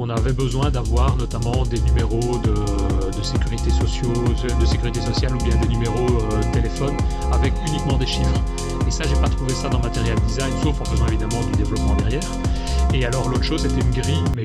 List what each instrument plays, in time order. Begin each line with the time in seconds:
0.17 synth drone F3 F4, ambient pad C4, kick, closed hi-hat
0.29 ambient pad G#4, closed hi-hat
0.40 detuned saw bass F1, ambient pad G#5, closed hi-hat
0.51 closed hi-hat
0.63 kick, closed hi-hat
0.74 closed hi-hat
0.85 detuned saw bass C2, closed hi-hat
0.97 closed hi-hat
1.08 kick, closed hi-hat
1.19 closed hi-hat
1.31 detuned saw bass F1, closed hi-hat
1.42 closed hi-hat
1.48 ambient pad F5
1.53 kick, closed hi-hat
1.65 closed hi-hat
1.76 detuned saw bass C2, closed hi-hat
1.88 closed hi-hat
1.99 kick, closed hi-hat
2.10 closed hi-hat
2.22 detuned saw bass F1, closed hi-hat
2.33 closed hi-hat
2.44 kick, closed hi-hat
2.56 closed hi-hat
2.67 detuned saw bass A#1, closed hi-hat
2.79 closed hi-hat
2.90 kick, closed hi-hat
3.01 closed hi-hat
3.13 detuned saw bass F1, closed hi-hat
3.24 closed hi-hat
3.35 kick, closed hi-hat
3.47 closed hi-hat
3.58 detuned saw bass C2, closed hi-hat
3.69 closed hi-hat
3.81 kick, closed hi-hat
3.92 closed hi-hat
4.03 detuned saw bass F1, closed hi-hat
4.15 closed hi-hat
4.26 kick, closed hi-hat
4.38 closed hi-hat
4.49 detuned saw bass C2, closed hi-hat
4.60 closed hi-hat
4.72 kick, closed hi-hat
4.83 closed hi-hat
4.94 detuned saw bass F1, closed hi-hat
5.06 closed hi-hat
5.17 kick, closed hi-hat
5.29 closed hi-hat
5.40 detuned saw bass C2, closed hi-hat
5.51 closed hi-hat
5.63 kick, closed hi-hat
5.74 closed hi-hat
5.85 detuned saw bass F1, closed hi-hat
5.97 closed hi-hat
6.08 kick, closed hi-hat
6.19 closed hi-hat
6.31 detuned saw bass A#1, closed hi-hat
6.42 closed hi-hat
6.53 kick, closed hi-hat
6.65 closed hi-hat
6.76 detuned saw bass F1, closed hi-hat
6.88 closed hi-hat
6.99 kick, closed hi-hat
7.10 closed hi-hat
7.22 detuned saw bass C2, closed hi-hat
7.33 closed hi-hat
7.44 kick, closed hi-hat
7.56 closed hi-hat
7.67 detuned saw bass F1, ambient pad A#5, open hi-hat
7.79 closed hi-hat
7.90 kick, closed hi-hat
8.01 closed hi-hat
8.13 detuned saw bass C2, open hi-hat
8.24 closed hi-hat
8.35 kick, closed hi-hat
8.47 closed hi-hat
8.58 detuned saw bass F1, open hi-hat
8.70 closed hi-hat
8.81 kick, closed hi-hat
8.92 closed hi-hat
9.04 detuned saw bass C2, open hi-hat
9.15 closed hi-hat
9.26 kick, closed hi-hat
9.38 closed hi-hat
9.49 detuned saw bass F1, open hi-hat
9.60 closed hi-hat
9.72 kick, closed hi-hat
9.83 closed hi-hat
9.94 detuned saw bass A#1, open hi-hat
10.06 closed hi-hat
10.17 kick, closed hi-hat
10.29 closed hi-hat
10.40 detuned saw bass F1, open hi-hat
10.51 closed hi-hat
10.63 kick, closed hi-hat
10.74 closed hi-hat
10.85 detuned saw bass C2, open hi-hat
10.97 closed hi-hat
11.08 kick, closed hi-hat
11.19 closed hi-hat
11.31 detuned saw bass F1, open hi-hat
11.42 closed hi-hat
11.54 kick, closed hi-hat
11.65 closed hi-hat
11.76 detuned saw bass C2, open hi-hat
11.88 closed hi-hat
11.99 kick, closed hi-hat
12.10 closed hi-hat
12.22 detuned saw bass F1, open hi-hat
12.33 closed hi-hat
12.44 kick, closed hi-hat
12.56 closed hi-hat
12.67 detuned saw bass C2, open hi-hat
12.79 closed hi-hat
12.90 kick, closed hi-hat
13.01 closed hi-hat
13.13 detuned saw bass F1, open hi-hat
13.24 closed hi-hat
13.35 kick, closed hi-hat
13.47 closed hi-hat
13.58 detuned saw bass A#1, open hi-hat
13.69 closed hi-hat
13.81 kick, closed hi-hat
13.92 closed hi-hat
14.03 detuned saw bass F2, open hi-hat
14.15 closed hi-hat
14.26 kick, closed hi-hat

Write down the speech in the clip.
on avait besoin d'avoir notamment des numéros de, de sécurité sociaux, de sécurité sociale ou bien des numéros euh, téléphone avec uniquement des chiffres. Et ça, j'ai pas trouvé ça dans Material Design, sauf en faisant évidemment du développement derrière. Et alors, l'autre chose, c'était une grille, mais